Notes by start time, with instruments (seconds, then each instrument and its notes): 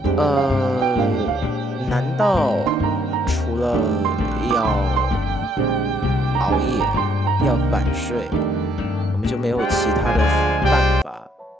Already playing: saxophone section G5
0.04 upright bass F2, hollow-body jazz guitar A#2 G#3 D4 G4, upright piano G3 G#3 C4 D4, saxophone section D4 G4 C5
0.37 upright piano F5
0.49 upright bass G2, hollow-body jazz guitar A#2 G#3 D4 G4
0.80 upright piano G5, muted upright bass stroke
0.95 upright bass G#2, hollow-body jazz guitar A#2 G#3 D4 G4, upright piano G3 G#3 C4 D4 F5
1.11 upright bass F2
1.26 upright bass D2, upright piano F5
1.42 upright bass A#2, hollow-body jazz guitar A#2 G#3 D4 G4
1.88 upright bass C3, hollow-body jazz guitar C3 A#3 D#4 G4, saxophone section D#3 A#4
2.21 upright piano A#5
2.34 upright bass G#2, hollow-body jazz guitar C3 A#3 D#4
2.38 hollow-body jazz guitar G4
2.65 upright piano D#3 A#3 D4 C6, muted upright bass stroke
2.80 upright bass G2, hollow-body jazz guitar C3 A#3 D#4, upright piano A#5
2.84 hollow-body jazz guitar G4
3.13 upright piano A#5
3.27 upright bass D#2, hollow-body jazz guitar C3 A#3 D#4 G4
3.73 hollow-body jazz guitar F2 D#3 A3 D4, upright bass F2, upright piano D#3 G3 A3 D4, saxophone section A4 D5 G5
4.05 upright piano C6
4.18 upright bass A#1, hollow-body jazz guitar F2 D#3 A3 D4
4.50 upright piano D6, muted upright bass stroke
4.63 upright bass C2, hollow-body jazz guitar F2 D#3, upright piano B5
4.67 hollow-body jazz guitar A3 D4, upright piano C6
4.96 upright piano C6
5.11 upright bass G1, hollow-body jazz guitar F2 D#3 A3 D4
5.42 muted upright bass stroke
5.57 upright bass A#1, hollow-body jazz guitar A#2 G#3 D4 G4, upright piano D3 G3 G#3 C4, saxophone section D4 G4 C5
6.02 upright bass C2, hollow-body jazz guitar A#2 G#3 D4 G4
6.35 upright piano A#5
6.48 upright bass D2, hollow-body jazz guitar A#2 G#3 D4, upright piano D3 G3 G#3 C4 G#5
6.52 hollow-body jazz guitar G4
6.63 upright bass A#1
6.78 upright bass G#1, upright piano A#5
6.94 upright bass G2, hollow-body jazz guitar A#2 G#3 D4 G4, upright piano C6
7.27 upright piano A#5
7.40 upright bass C2, hollow-body jazz guitar C3 A#3 D#4, upright piano D#3 A#3 D4, saxophone section D#3 A#4
7.44 hollow-body jazz guitar G4
7.85 upright bass D#2, hollow-body jazz guitar C3 A#3 D#4 G4
8.32 upright bass F2, hollow-body jazz guitar F2 D#3 A3 D4, upright piano D#3 G3 A3 D4, saxophone section D#3 A4 D5
8.78 hollow-body jazz guitar F2 D#3 A3 D4, upright bass G2
9.24 hollow-body jazz guitar A#2 G#3 D4 G4, upright bass A#2
9.56 trombone section G#3 D4 G4, trumpet section F4 C5 D5 G5, muted upright bass stroke
9.70 upright bass F2, hollow-body jazz guitar A#2 G#3 D4 G4
9.85 upright bass D2
10.00 upright bass A#1, trombone section D3 F3 G#3, trumpet section F4 C5 D5 G#5
10.15 upright bass D2, hollow-body jazz guitar A#2 G#3 D4 G4, trombone section D3 F3 G#3, trumpet section F4 C5 D5 G#5
10.62 upright bass C2, hollow-body jazz guitar A#2 G#3 D4 G4, trombone section G#3 D4 G4, trumpet section F4 C5 D5 G5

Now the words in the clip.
呃，难道除了要熬夜、要晚睡，我们就没有其他的办法